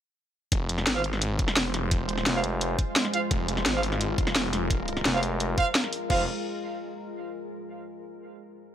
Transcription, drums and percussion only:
0.52 kick loud
0.52 closed hi-hat loud
0.69 closed hi-hat medium
0.78 snare soft
0.87 snare loud
0.87 closed hi-hat loud
1.04 closed hi-hat medium
1.13 snare soft
1.22 closed hi-hat loud
1.39 kick loud
1.39 closed hi-hat medium
1.48 snare medium
1.57 snare loud
1.57 closed hi-hat loud
1.74 snare soft
1.74 closed hi-hat medium
1.91 kick loud
1.91 closed hi-hat loud
2.09 closed hi-hat medium
2.18 snare soft
2.26 snare loud
2.26 closed hi-hat loud
2.44 closed hi-hat medium
2.61 closed hi-hat loud
2.79 kick loud
2.79 closed hi-hat medium
2.96 snare loud
2.96 closed hi-hat loud
3.05 snare soft
3.14 closed hi-hat medium
3.31 kick loud
3.31 closed hi-hat medium
3.48 closed hi-hat medium
3.57 snare soft
3.66 snare loud
3.66 closed hi-hat loud
3.83 open hi-hat medium
3.92 snare soft
4.01 closed hi-hat medium
4.18 kick loud
4.18 closed hi-hat medium
4.27 snare medium
4.36 snare loud
4.36 closed hi-hat medium
4.53 snare soft
4.53 open hi-hat medium
4.70 kick loud
4.70 closed hi-hat medium
4.88 closed hi-hat medium
4.97 snare soft
5.05 snare loud
5.05 closed hi-hat medium
5.23 open hi-hat medium
5.40 closed hi-hat medium
5.58 kick loud
5.58 closed hi-hat medium
5.75 snare loud
5.75 closed hi-hat medium
5.84 snare soft
5.93 open hi-hat medium
6.10 kick loud
6.10 crash medium

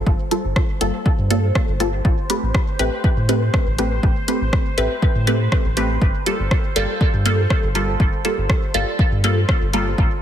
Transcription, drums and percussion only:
0.07 kick loud
0.31 closed hi-hat medium
0.56 kick loud
0.56 cross-stick medium
0.81 closed hi-hat medium
1.06 kick loud
1.31 closed hi-hat medium
1.55 kick loud
1.55 cross-stick medium
1.80 closed hi-hat medium
2.05 kick loud
2.30 closed hi-hat medium
2.54 kick loud
2.54 cross-stick medium
2.79 closed hi-hat medium
3.04 kick loud
3.29 closed hi-hat medium
3.54 kick loud
3.54 cross-stick medium
3.79 closed hi-hat medium
4.03 kick loud
4.28 closed hi-hat medium
4.53 kick loud
4.53 cross-stick medium
4.78 closed hi-hat medium
5.02 kick loud
5.27 closed hi-hat medium
5.52 kick loud
5.52 cross-stick medium
5.77 closed hi-hat medium
6.02 kick loud
6.26 closed hi-hat medium
6.51 kick loud
6.51 cross-stick medium
6.76 closed hi-hat medium
7.01 kick loud
7.26 closed hi-hat medium
7.50 kick loud
7.50 cross-stick medium
7.75 closed hi-hat medium
8.00 kick loud
8.25 closed hi-hat medium
8.50 kick loud
8.50 cross-stick medium
8.74 closed hi-hat medium
8.99 kick loud
9.24 closed hi-hat medium
9.49 kick loud
9.49 cross-stick medium
9.73 closed hi-hat medium
9.98 kick loud

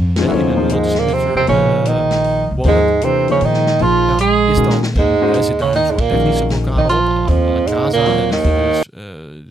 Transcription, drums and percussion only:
0.16 snare medium
0.16 ride medium
0.30 open hi-hat soft
0.69 closed hi-hat medium
0.95 snare soft
0.95 open hi-hat soft
1.08 open hi-hat soft
1.47 open hi-hat soft
1.85 closed hi-hat medium
2.11 snare soft
2.11 open hi-hat soft
2.24 open hi-hat soft
2.64 open hi-hat soft
3.01 closed hi-hat medium
3.28 open hi-hat soft
3.41 open hi-hat soft
3.54 snare soft
3.66 snare soft
3.79 open hi-hat soft
4.18 closed hi-hat medium
4.70 snare medium
4.83 snare medium
4.95 kick medium
4.95 crash medium
5.34 closed hi-hat medium
5.60 open hi-hat soft
5.73 open hi-hat soft
5.98 kick medium
5.98 ride medium
6.50 snare soft
6.50 open hi-hat soft
6.76 kick medium
6.89 closed hi-hat medium
7.28 open hi-hat soft
7.67 closed hi-hat medium
7.93 open hi-hat soft
8.06 open hi-hat soft
8.31 snare medium
8.44 open hi-hat soft

